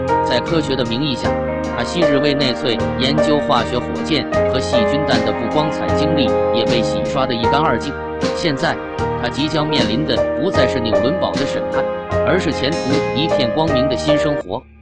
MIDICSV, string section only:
0, 0, Header, 1, 2, 480
1, 0, Start_track
1, 0, Key_signature, -3, "major"
1, 0, Tempo, 777202
1, 766, Time_signature, 4, 2, 24, 8
1, 8900, End_track
2, 0, Start_track
2, 0, Title_t, "String section"
2, 0, Program_c, 0, 48
2, 0, Note_on_c, 0, 53, 68
2, 0, Note_on_c, 0, 60, 65
2, 0, Note_on_c, 0, 63, 58
2, 0, Note_on_c, 0, 68, 74
2, 749, Note_off_c, 0, 53, 0
2, 751, Note_off_c, 0, 68, 0
2, 752, Note_off_c, 0, 60, 0
2, 777, Note_on_c, 0, 70, 79
2, 780, Note_on_c, 0, 67, 65
2, 782, Note_on_c, 0, 51, 71
2, 2666, Note_off_c, 0, 70, 0
2, 2668, Note_off_c, 0, 67, 0
2, 2669, Note_off_c, 0, 51, 0
2, 2678, Note_on_c, 0, 53, 68
2, 2679, Note_on_c, 0, 68, 80
2, 2686, Note_on_c, 0, 60, 67
2, 4574, Note_off_c, 0, 53, 0
2, 4575, Note_off_c, 0, 68, 0
2, 4579, Note_off_c, 0, 60, 0
2, 4582, Note_on_c, 0, 67, 60
2, 4591, Note_on_c, 0, 51, 70
2, 4593, Note_on_c, 0, 70, 76
2, 6496, Note_off_c, 0, 67, 0
2, 6500, Note_off_c, 0, 51, 0
2, 6502, Note_off_c, 0, 70, 0
2, 6524, Note_on_c, 0, 60, 64
2, 6526, Note_on_c, 0, 68, 73
2, 6527, Note_on_c, 0, 53, 66
2, 8430, Note_off_c, 0, 60, 0
2, 8430, Note_off_c, 0, 68, 0
2, 8431, Note_off_c, 0, 53, 0
2, 8458, Note_on_c, 0, 70, 79
2, 8459, Note_on_c, 0, 67, 68
2, 8466, Note_on_c, 0, 51, 68
2, 8900, Note_off_c, 0, 51, 0
2, 8900, Note_off_c, 0, 63, 0
2, 8900, Note_off_c, 0, 67, 0
2, 8900, Note_off_c, 0, 70, 0
2, 8900, End_track
0, 0, End_of_file